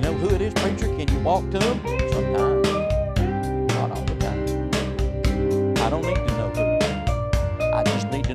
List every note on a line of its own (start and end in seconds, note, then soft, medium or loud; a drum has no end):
0.03 0.23 F1 medium
0.03 0.56 F3 medium
0.03 0.55 G#3 medium
0.03 0.57 C4 medium
0.03 0.57 F4 loud
0.03 0.58 G4 medium
0.03 kick medium
0.03 closed hi-hat medium
0.29 0.49 F1 medium
0.29 kick medium
0.29 closed hi-hat medium
0.55 0.75 F1 medium
0.55 0.82 G#3 medium
0.55 0.83 C4 medium
0.55 0.83 F4 medium
0.55 0.83 G4 medium
0.55 snare loud
0.55 closed hi-hat medium
0.81 1.01 F1 medium
0.81 1.09 F4 soft
0.81 1.09 G4 medium
0.81 kick medium
0.81 closed hi-hat medium
0.86 1.08 C4 soft
1.08 1.28 F1 medium
1.08 1.61 F3 medium
1.08 1.59 G#3 medium
1.08 1.61 C4 medium
1.08 1.61 F4 medium
1.08 1.63 G4 medium
1.08 kick loud
1.08 closed hi-hat medium
1.34 1.54 C2 medium
1.34 closed hi-hat medium
1.59 1.79 D2 medium
1.59 1.87 G#3 medium
1.59 1.87 C4 medium
1.59 1.88 F4 medium
1.59 snare loud
1.59 closed hi-hat medium
1.63 1.86 G4 medium
1.85 2.06 C2 medium
1.85 2.13 C4 soft
1.85 2.13 D4 soft
1.85 2.13 G4 medium
1.85 2.39 C5 medium
1.85 closed hi-hat medium
1.90 2.13 G3 soft
1.99 kick medium
2.12 2.32 C2 medium
2.12 2.65 C3 medium
2.12 2.65 D#3 medium
2.12 2.63 G3 medium
2.12 2.63 C4 medium
2.12 2.68 D4 medium
2.12 2.65 G4 medium
2.12 kick medium
2.12 closed hi-hat medium
2.38 2.58 C2 medium
2.38 2.66 D5 medium
2.38 closed hi-hat medium
2.64 2.84 D#2 medium
2.64 3.16 G3 medium
2.64 3.16 C4 medium
2.64 3.17 G4 medium
2.64 snare loud
2.64 closed hi-hat medium
2.68 3.06 D#5 medium
2.90 3.10 C2 medium
2.90 kick medium
2.90 closed hi-hat medium
3.06 3.20 D5 medium
3.16 3.36 G2 medium
3.16 3.69 C3 medium
3.16 3.69 D#3 medium
3.16 3.67 G3 medium
3.16 3.67 C4 medium
3.16 3.69 D4 medium
3.16 3.69 G4 medium
3.16 3.92 G4 medium
3.16 kick loud
3.16 closed hi-hat medium
3.43 3.63 C2 medium
3.43 closed hi-hat medium
3.67 3.88 A#2 medium
3.67 3.95 G3 medium
3.67 3.95 C4 medium
3.67 3.95 D4 medium
3.67 3.94 G4 medium
3.67 snare loud
3.67 closed hi-hat medium
3.93 4.14 C2 medium
3.93 4.19 G3 soft
3.93 4.19 C4 soft
3.93 4.20 D4 medium
3.93 4.19 G4 medium
3.93 closed hi-hat medium
4.08 kick medium
4.19 4.40 C2 medium
4.19 4.72 C3 medium
4.19 4.73 D#3 medium
4.19 4.71 G3 medium
4.19 4.71 C4 medium
4.19 4.73 D4 loud
4.19 4.73 G4 loud
4.19 kick medium
4.19 closed hi-hat medium
4.45 4.65 C2 medium
4.45 closed hi-hat medium
4.72 4.92 C2 medium
4.72 4.98 G3 medium
4.72 4.97 C4 medium
4.72 4.96 D4 medium
4.72 4.96 G4 medium
4.72 snare loud
4.72 closed hi-hat medium
4.97 5.18 C2 medium
4.97 5.23 G3 soft
4.97 5.23 C4 soft
4.97 5.23 D4 soft
4.97 5.23 G4 medium
4.97 kick medium
4.97 closed hi-hat medium
5.23 5.45 C2 medium
5.23 5.76 C3 medium
5.23 5.76 D#3 medium
5.23 5.75 G3 medium
5.23 5.76 C4 medium
5.23 5.77 D4 medium
5.23 5.77 G4 medium
5.23 kick loud
5.23 closed hi-hat medium
5.50 5.70 G2 medium
5.50 closed hi-hat medium
5.76 5.96 C2 medium
5.76 6.03 G3 medium
5.76 6.02 C4 medium
5.76 6.01 D4 medium
5.76 6.01 G4 medium
5.76 snare loud
5.76 closed hi-hat medium
6.02 6.22 A#1 medium
6.02 6.28 F3 soft
6.02 6.27 A#3 soft
6.02 6.28 D4 soft
6.02 6.28 A#4 medium
6.02 6.57 D5 medium
6.02 closed hi-hat medium
6.16 kick medium
6.27 6.48 A#1 medium
6.27 6.80 A#2 medium
6.27 6.81 D3 medium
6.27 6.81 F3 medium
6.27 6.82 A#3 medium
6.27 6.81 D4 medium
6.27 6.83 A#4 medium
6.27 kick loud
6.27 closed hi-hat medium
6.54 6.74 A#1 medium
6.54 6.83 D#5 medium
6.54 closed hi-hat medium
6.81 7.01 D2 medium
6.81 7.33 F3 medium
6.81 7.33 A#3 medium
6.81 7.33 D4 medium
6.81 7.34 A#4 medium
6.81 7.08 F5 medium
6.81 snare loud
6.81 closed hi-hat medium
7.06 7.26 A#1 medium
7.06 7.60 D5 medium
7.06 kick medium
7.06 closed hi-hat medium
7.33 7.53 F2 medium
7.33 7.85 A#2 medium
7.33 7.85 D3 medium
7.33 7.85 F3 medium
7.33 7.85 A#3 medium
7.33 7.86 D4 medium
7.33 7.87 A#4 medium
7.33 kick loud
7.33 closed hi-hat medium
7.60 7.79 A#1 medium
7.60 7.86 D#5 medium
7.60 closed hi-hat medium
7.85 8.05 G#2 medium
7.85 8.11 F3 medium
7.85 8.11 A#3 medium
7.85 8.10 D4 medium
7.85 8.10 A#4 medium
7.85 8.10 F5 medium
7.85 snare loud
7.85 closed hi-hat medium
8.11 8.31 A#1 medium
8.11 8.32 F3 soft
8.11 8.32 A#3 soft
8.11 8.32 D4 soft
8.11 8.32 A#4 soft
8.11 closed hi-hat medium
8.24 kick medium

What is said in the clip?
know who it is, preacher? Can you walk to him? Sometimes. Not all the time. I don't need to know who. I just need to